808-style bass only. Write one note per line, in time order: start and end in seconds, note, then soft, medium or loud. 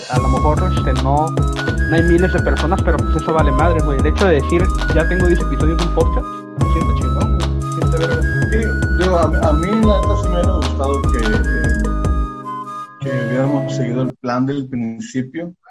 0.17 0.36 C#2 loud
0.37 0.56 E2 loud
0.57 0.76 C#2 loud
0.77 1.16 C#2 loud
1.37 1.66 C#3 loud
1.68 1.89 C#2 loud
1.88 1.97 C#3 loud
1.98 2.37 C#2 loud
2.38 2.77 C#2 loud
2.79 2.98 C#2 loud
2.99 3.18 C#2 loud
3.39 3.58 G#1 loud
3.59 3.78 G#2 loud
3.79 3.98 G#1 loud
3.99 4.57 D#2 loud
4.60 4.89 F#1 loud
4.90 5.11 G#1 loud
5.10 5.20 A1 loud
5.20 5.59 G#1 loud
5.60 5.99 G#1 loud
6.01 6.20 G#1 loud
6.61 6.80 C#2 loud
6.81 7.00 E2 loud
7.01 7.21 C#2 loud
7.21 7.60 C#2 loud
7.82 8.11 C#3 loud
8.12 8.34 C#2 loud
8.32 8.42 C#3 loud
8.42 8.81 C#2 loud
8.82 9.21 C#2 loud
9.23 9.42 C#2 loud
9.43 9.62 C#2 loud
9.83 10.02 G#1 loud
10.03 10.23 G#2 loud
10.23 10.43 G#1 loud
10.43 11.01 D#2 loud
11.04 11.33 F#1 loud
11.34 11.56 G#1 loud
11.54 11.64 A1 loud
11.64 12.03 G#1 loud
12.05 12.24 G#1 loud